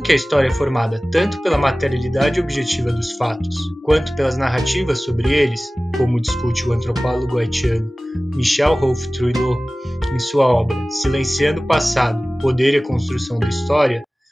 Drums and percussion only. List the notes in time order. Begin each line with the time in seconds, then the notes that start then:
0.18 closed hi-hat
0.52 kick, closed hi-hat
0.86 closed hi-hat
1.20 closed hi-hat
1.54 kick, closed hi-hat
1.87 closed hi-hat
2.21 snare, closed hi-hat
2.55 closed hi-hat
2.89 closed hi-hat
3.23 closed hi-hat
3.57 closed hi-hat
3.90 kick, closed hi-hat
4.24 closed hi-hat
4.58 snare, closed hi-hat
4.92 snare, closed hi-hat
5.25 kick, closed hi-hat
5.60 closed hi-hat
5.93 snare, closed hi-hat
6.28 kick, closed hi-hat
6.62 closed hi-hat
6.95 snare, closed hi-hat
7.30 closed hi-hat
7.64 kick, closed hi-hat
7.98 closed hi-hat
8.32 closed hi-hat
8.66 kick, closed hi-hat
9.01 closed hi-hat
9.34 snare, closed hi-hat
9.69 closed hi-hat
10.02 kick, closed hi-hat
10.36 closed hi-hat
10.71 closed hi-hat
11.04 kick, closed hi-hat
11.39 closed hi-hat
11.72 snare, closed hi-hat
12.06 closed hi-hat
12.40 closed hi-hat
12.75 closed hi-hat
13.08 closed hi-hat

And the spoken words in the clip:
que a história é formada tanto pela materialidade objetiva dos fatos, quanto pelas narrativas sobre eles, como discute o antropólogo haitiano Michel Rolf Truilot em sua obra Silenciando o Passado, Poder e a Construção da História,